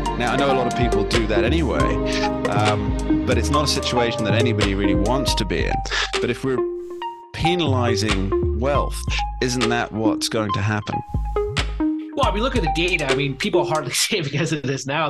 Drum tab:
HH |x-----x--x--------x-----x-----x-----------o-----|x--------x--------x-x-x----------x--------x-----|x-----x-x-x-------x-----x-----x-----------x-----|------------------------------------------------|
CP |------------------------------x-----------------|------------------------x-----------------------|------------------------------x-----------------|------------------------x-----------------------|
SD |---------r--------------------r-----------------|---r--------------r-----------------------------|------------------------------r-----------------|------------------------------------------------|

HH |------------------------------------------------|------------------------------------------------|------------------------------------------------|x--------x--------x--x-----------x--------x-----|
CP |------------------------------x-----------------|------------------------x-----------------------|------------------------------x-----------------|------------------------x-----------------------|
SD |------------------------------------------------|------------------------------------------------|------------------------------------------------|------------------------------------------------|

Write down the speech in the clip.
Now, I know a lot of people do that anyway, um, but it's not a situation that anybody really wants to be in. But if we're penalizing wealth, isn't that what's going to happen? Well, I mean, look at the data. I mean, people are hardly saving as it is now.